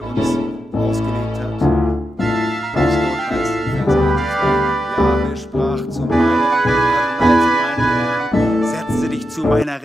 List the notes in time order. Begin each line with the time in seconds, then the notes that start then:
Already playing: A1 A2 E3 A3 C#4 E4 A4
0.16 E1 E2 E3 A3 C#4 E4 A4
0.72 A1 A2 E3 A3 C#4 E4 A4
1.60 D2 D3 E3 A3 D4 F4
2.18 A1 A2 E3 A3 D4 F4 E5 F5 A5
2.63 A#5
2.74 D2 D3 E3 A3 D4 F4 E5 F5 A5
3.18 G5
3.30 A1 A2 E3 A3 D4 F4 A4 F5
3.60 C2
3.66 B1
3.73 C2 E5
3.80 C#2
3.86 D2 D3 G3 B3 G4 B4 D5
4.16 B4 D5 F5
4.42 D2 D3 G3 B3 G4
4.98 D2 D3 G3 B3 G4
5.53 D2 D3 G3 B3 G4
5.81 D2
5.88 C#2
5.96 D2
6.02 D#2
6.09 E2 E3 B3 D4 G#4 B4 D5
6.52 F#5
6.64 B1 B2 E3 B3 D4 G#4 B4 D5 G#5
7.07 A5
7.20 E2 E3 B3 D4 G#4 D5 G#5 B5
7.63 A5
7.76 B1 B2 E3 B3 D4 G#4 B4 D5 G#5
8.19 F#5
8.32 A1 A2 E3 A3 D4 A4 E5
8.61 A4 D5
8.88 E1 E2 E3 A3 D4 A4
9.44 A1 A2 E3 A3 C#4 A4